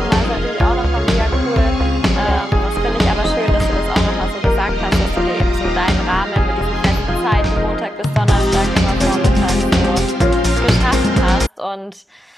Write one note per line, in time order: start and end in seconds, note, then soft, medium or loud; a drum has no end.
0.00 0.21 F3 medium
0.00 0.51 A#3 medium
0.00 0.21 C4 medium
0.00 0.21 D#4 medium
0.00 0.21 G#4 medium
0.00 4.40 G#4 medium
0.00 0.56 D#5 medium
0.00 4.40 F5 medium
0.00 0.58 C6 medium
0.12 0.22 F2 medium
0.12 kick loud
0.12 snare loud
0.24 0.43 F3 medium
0.24 0.43 C4 medium
0.24 0.43 D#4 medium
0.24 0.43 G#4 medium
0.36 0.46 F1 medium
0.60 0.70 C#2 loud
0.60 0.93 C#3 medium
0.60 0.93 G#3 medium
0.60 0.93 C#4 medium
0.60 0.92 F4 loud
0.60 0.93 F4 medium
0.60 0.93 C#5 medium
0.60 2.50 C#6 medium
0.60 kick loud
0.84 1.03 C#2 loud
0.96 1.15 C#3 medium
0.96 1.15 G#3 medium
0.96 1.15 C#4 medium
0.96 1.15 F4 medium
0.96 1.15 C#5 medium
1.08 1.18 G#1 loud
1.08 kick loud
1.08 snare loud
1.20 1.30 C#2 loud
1.32 1.42 C#2 loud
1.32 1.77 C#3 medium
1.32 1.77 G#3 medium
1.32 1.53 C4 medium
1.32 1.77 C#4 medium
1.32 1.77 F4 medium
1.32 1.77 C#5 medium
1.56 1.76 C#2 medium
1.56 2.42 C4 medium
1.56 kick loud
1.80 2.00 C#2 medium
1.80 2.13 C#3 medium
1.80 2.13 G#3 medium
1.80 2.13 F4 medium
1.80 2.13 F5 medium
2.04 2.14 G#1 medium
2.04 kick loud
2.04 snare loud
2.16 2.35 C#3 medium
2.16 2.35 G#3 medium
2.16 2.35 C#4 medium
2.16 2.35 F4 medium
2.16 2.35 C#5 medium
2.28 2.38 C#2 medium
2.52 2.62 F1 loud
2.52 2.85 F3 medium
2.52 2.85 C4 medium
2.52 2.85 D#4 medium
2.52 2.84 G#4 loud
2.52 2.85 G#4 medium
2.52 7.76 D#5 medium
2.52 4.42 C6 medium
2.52 kick loud
2.76 2.96 F1 loud
2.88 3.07 F3 medium
2.88 3.07 C4 medium
2.88 3.07 D#4 medium
2.88 3.07 G#4 medium
3.00 3.10 F2 loud
3.00 kick loud
3.00 snare loud
3.12 3.22 F1 loud
3.24 3.34 F1 medium
3.24 3.69 F3 medium
3.24 3.69 C4 medium
3.24 3.45 D#4 medium
3.24 3.69 D#4 medium
3.24 3.69 G#4 medium
3.48 3.68 F1 loud
3.48 4.34 D#4 medium
3.48 kick loud
3.60 kick medium
3.60 snare soft
3.72 3.92 F1 medium
3.72 4.05 F3 medium
3.72 4.05 C4 medium
3.72 4.05 D#4 medium
3.72 4.05 G#4 medium
3.96 4.06 F2 medium
3.96 kick loud
3.96 snare loud
4.08 4.26 F3 medium
4.08 4.27 C4 medium
4.08 4.26 D#4 medium
4.08 4.26 G#4 medium
4.20 4.30 F1 medium
4.44 4.54 D#1 loud
4.44 4.77 F3 medium
4.44 4.77 A#3 medium
4.44 4.77 D#4 medium
4.44 6.34 G4 medium
4.44 4.77 G4 medium
4.44 4.76 A#4 loud
4.44 7.77 F5 medium
4.44 6.34 A#5 medium
4.44 kick loud
4.68 4.88 D#1 loud
4.80 4.99 F3 medium
4.80 4.99 A#3 medium
4.80 4.99 D#4 medium
4.80 4.99 G4 medium
4.92 5.02 D#2 loud
4.92 kick loud
4.92 snare loud
5.04 5.14 D#1 loud
5.16 5.26 D#1 loud
5.16 5.61 F3 medium
5.16 5.61 A#3 medium
5.16 5.61 D#4 medium
5.16 5.37 F4 medium
5.16 5.61 G4 medium
5.40 5.60 D#1 loud
5.40 6.26 F4 medium
5.40 kick loud
5.64 5.84 D#1 medium
5.64 5.97 F3 medium
5.64 5.97 A#3 medium
5.64 5.97 D#4 medium
5.64 5.97 G4 medium
5.88 5.98 D#2 medium
5.88 kick loud
5.88 snare loud
6.00 6.19 F3 medium
6.00 6.19 A#3 medium
6.00 6.19 D#4 medium
6.00 6.19 G4 medium
6.12 6.22 D#1 medium
6.36 6.46 F1 loud
6.36 6.69 F3 medium
6.36 6.69 C4 medium
6.36 6.69 D#4 medium
6.36 7.79 G#4 medium
6.36 6.68 G#4 loud
6.36 6.69 G#4 medium
6.36 7.79 C6 medium
6.36 kick loud
6.60 6.79 F1 loud
6.72 6.91 F3 medium
6.72 6.91 C4 medium
6.72 6.91 D#4 medium
6.72 6.91 G#4 medium
6.84 6.94 F2 loud
6.84 kick loud
6.84 snare loud
6.96 7.06 F1 loud
7.08 7.18 F1 loud
7.08 7.53 F3 medium
7.08 7.53 C4 medium
7.08 7.53 D#4 medium
7.08 7.29 F4 medium
7.08 7.53 G#4 medium
7.32 7.52 F1 loud
7.32 7.80 D#4 medium
7.32 kick loud
7.44 kick medium
7.44 snare soft
7.56 7.76 F1 medium
7.56 7.80 F3 medium
7.56 7.80 C4 medium
7.56 7.80 D#4 medium
7.56 7.80 A#4 medium
8.04 high tom medium
8.16 mid tom medium
8.28 8.38 F1 loud
8.28 8.61 F3 medium
8.28 8.61 G#3 medium
8.28 10.18 G#3 medium
8.28 8.61 C4 medium
8.28 10.18 C4 medium
8.28 8.60 D#4 medium
8.28 11.47 F4 medium
8.28 8.60 G4 loud
8.28 10.18 G4 medium
8.28 8.61 G4 medium
8.28 11.47 F5 medium
8.28 kick loud
8.28 closed hi-hat medium
8.28 crash loud
8.28 cabasa soft
8.40 closed hi-hat soft
8.52 8.72 F1 loud
8.52 open hi-hat loud
8.52 cabasa medium
8.64 8.83 F3 medium
8.64 8.83 G#3 medium
8.64 8.83 C4 medium
8.64 8.83 G4 medium
8.64 closed hi-hat soft
8.64 cabasa soft
8.76 8.86 F2 loud
8.76 kick loud
8.76 snare loud
8.76 closed hi-hat medium
8.76 cabasa soft
8.88 8.98 F1 loud
8.88 closed hi-hat soft
8.88 cabasa soft
9.00 9.10 F1 loud
9.00 9.45 F3 medium
9.00 9.21 F3 medium
9.00 9.45 G#3 medium
9.00 9.45 C4 medium
9.00 9.21 C#4 medium
9.00 9.45 G4 medium
9.00 open hi-hat loud
9.00 cabasa medium
9.12 closed hi-hat soft
9.12 cabasa soft
9.24 9.44 F1 loud
9.24 10.11 G#3 medium
9.24 10.11 C4 loud
9.24 kick loud
9.24 closed hi-hat medium
9.24 cabasa soft
9.37 open hi-hat medium
9.37 high conga medium
9.48 9.68 F1 medium
9.48 9.81 F3 medium
9.48 9.81 G#3 medium
9.48 9.81 C4 medium
9.48 9.81 G4 medium
9.48 open hi-hat loud
9.48 cabasa medium
9.60 closed hi-hat soft
9.60 cabasa soft
9.72 9.82 F2 medium
9.72 kick loud
9.72 snare loud
9.72 closed hi-hat medium
9.72 cabasa soft
9.84 10.03 F3 medium
9.84 10.03 G#3 medium
9.84 10.03 C4 medium
9.84 10.03 G4 medium
9.84 closed hi-hat soft
9.84 high conga medium
9.96 10.06 F1 medium
9.96 open hi-hat loud
9.96 cabasa medium
10.09 closed hi-hat soft
10.09 cabasa soft
10.20 10.30 A#1 loud
10.20 10.53 A#2 medium
10.20 10.53 F3 medium
10.20 10.53 C#4 medium
10.20 10.52 C#4 medium
10.20 10.52 F4 loud
10.20 10.53 A#4 medium
10.20 11.47 A#4 medium
10.20 10.53 C5 medium
10.20 11.47 C5 medium
10.20 kick loud
10.20 closed hi-hat medium
10.20 cabasa soft
10.32 closed hi-hat soft
10.44 10.64 A#1 loud
10.44 open hi-hat loud
10.44 cabasa medium
10.56 10.75 A#2 medium
10.56 10.75 F3 medium
10.56 10.75 C4 medium
10.56 10.75 C#4 medium
10.56 10.75 A#4 medium
10.56 closed hi-hat soft
10.56 cabasa soft
10.68 10.78 A#2 loud
10.68 kick loud
10.68 snare loud
10.68 closed hi-hat medium
10.68 cabasa soft
10.80 10.90 A#1 loud
10.80 closed hi-hat soft
10.80 cabasa soft
10.92 11.02 A#1 loud
10.92 11.37 A#2 medium
10.92 11.37 F3 medium
10.92 11.13 G#3 medium
10.92 11.37 C4 medium
10.92 11.13 C4 medium
10.92 11.37 C#4 medium
10.92 11.37 A#4 medium
10.92 open hi-hat loud
10.92 cabasa medium
11.04 closed hi-hat soft
11.04 high conga medium
11.04 cabasa soft
11.16 11.36 A#1 loud
11.16 11.47 G#3 medium
11.16 11.47 C4 medium
11.16 kick loud
11.16 closed hi-hat medium
11.16 cabasa soft
11.28 snare soft
11.28 closed hi-hat soft
11.40 11.47 A#1 medium
11.40 11.47 A#2 medium
11.40 11.47 C#3 medium
11.40 11.47 F3 medium
11.40 11.47 C4 medium
11.40 11.47 A#4 medium
11.40 open hi-hat loud
11.40 cabasa medium